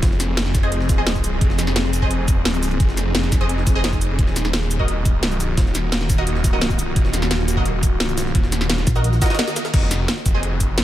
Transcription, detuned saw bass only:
0.03 1.02 F1 loud
1.02 1.24 D#1 loud
1.24 1.40 C#1 loud
1.41 2.40 F1 loud
2.40 2.62 D#1 loud
2.62 2.79 C#1 loud
2.80 4.17 F1 loud
4.19 5.18 D#1 loud
5.18 5.40 C#1 loud
5.40 5.56 B0 loud
5.57 6.95 D#1 loud
6.96 8.34 D#1 loud
8.35 8.86 D#1 loud
9.74 10.07 F1 loud
10.26 10.76 F1 loud
10.78 10.84 F#1 loud

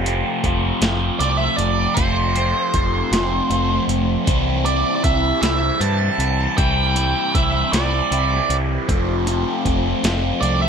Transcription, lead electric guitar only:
1.19 1.37 D5 medium
1.37 1.56 E5 medium
1.56 1.97 D5 medium
1.94 3.83 C5 medium
4.65 4.94 D5 medium
4.95 5.03 D5 medium
5.04 5.40 E5 medium
5.42 5.82 E5 medium
5.80 6.57 A5 medium
6.58 7.37 G5 medium
7.35 7.70 E5 medium
7.73 8.55 D5 medium
10.41 10.61 D5 medium
10.61 10.68 E5 medium

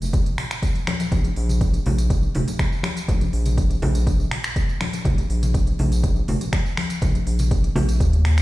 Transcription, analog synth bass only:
0.00 0.32 F1 medium
1.12 1.29 A#1 loud
1.37 1.80 A#1 loud
1.86 2.29 A#1 medium
2.35 2.44 F1 medium
3.08 3.26 A#1 loud
3.33 3.77 A#1 loud
3.82 4.26 A#1 medium
5.05 5.23 A#1 loud
5.30 5.73 A#1 loud
5.79 6.22 A#1 medium
6.28 6.37 F1 medium
7.02 7.19 A#1 loud
7.27 7.70 A#1 loud
7.76 8.00 A#1 medium
8.00 8.41 D#2 medium

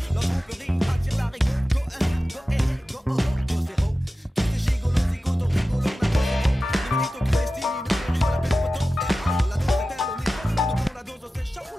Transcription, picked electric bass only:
0.10 0.21 F1 medium
0.24 0.37 F2 medium
0.53 muted picked electric bass stroke soft
0.69 0.80 F2 medium
0.82 1.07 F1 medium
1.12 1.26 A1 medium
1.41 1.66 C2 loud
1.88 muted picked electric bass stroke soft
2.01 2.26 E2 medium
2.48 2.59 C2 medium
2.60 2.74 C3 loud
2.90 muted picked electric bass stroke soft
3.07 3.18 C3 medium
3.20 3.45 C2 medium
3.50 3.64 E2 medium
3.78 4.04 F1 medium
4.25 muted picked electric bass stroke soft
4.39 4.64 A1 medium
4.85 4.96 F1 medium
4.97 5.11 F2 medium
5.26 5.41 F2 loud
5.43 5.54 F1 loud
5.56 5.70 A1 medium
5.73 5.84 C2 medium
6.03 6.14 A1 medium
6.15 6.40 C2 loud
6.45 6.59 C2 loud
6.75 muted picked electric bass stroke medium
6.91 7.02 C3 loud
7.21 7.32 C2 medium
8.08 8.20 E2 loud
8.21 8.38 D#1 loud
8.38 8.51 E1 loud
8.51 8.76 F1 loud
8.80 8.95 F1 medium
9.09 muted picked electric bass stroke medium
9.26 9.37 F2 loud
9.55 9.67 F1 loud
10.45 10.56 A1 loud
10.56 10.71 A#1 loud
10.73 10.87 B1 loud

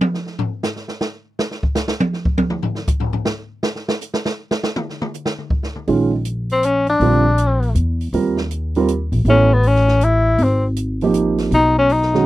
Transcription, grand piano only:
5.87 6.10 D#3 medium
5.87 6.10 G#3 medium
5.87 6.10 C#4 medium
5.87 6.10 F4 medium
7.01 7.23 D3 soft
7.01 7.23 G3 soft
7.01 7.23 C4 soft
7.01 7.23 F4 medium
8.14 8.36 G3 medium
8.14 8.36 C4 soft
8.14 8.36 F4 soft
8.14 8.36 A#4 medium
8.76 8.88 G3 medium
8.76 8.88 C4 medium
8.76 8.88 F4 medium
8.76 8.89 A#4 medium
9.28 9.49 B3 soft
9.28 9.49 E4 soft
9.28 9.50 A4 medium
9.28 9.49 C#5 medium
11.02 11.50 F3 medium
11.02 11.50 A#3 soft
11.02 11.50 D#4 medium
11.02 11.50 G4 medium
12.13 12.25 D#3 medium
12.13 12.25 G#3 medium
12.13 12.25 C#4 medium
12.13 12.25 F#4 medium

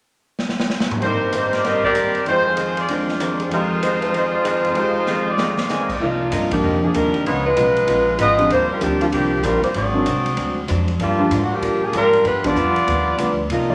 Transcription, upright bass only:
6.00 6.31 C2 medium
6.32 6.62 G2 medium
6.63 6.93 F2 medium
6.95 7.25 D#2 medium
7.26 7.56 C#2 medium
7.57 7.87 B1 medium
7.88 8.18 A#1 medium
8.19 8.49 G#1 medium
8.51 8.69 D#2 medium
8.71 muted upright bass stroke soft
8.81 9.11 D2 medium
9.12 9.42 C2 medium
9.43 9.61 A#1 medium
9.64 muted upright bass stroke soft
9.75 10.05 G#1 medium
10.06 10.36 C2 medium
10.37 10.68 D2 medium
10.70 10.99 F2 medium
10.99 11.30 G2 medium
11.31 11.49 G#2 medium
11.51 muted upright bass stroke soft
11.62 11.92 A#2 medium
11.93 12.23 G#2 medium
12.24 12.55 G2 medium
12.56 12.86 F2 medium
12.87 13.17 D#2 medium
13.18 13.49 D2 medium
13.49 13.75 C2 medium

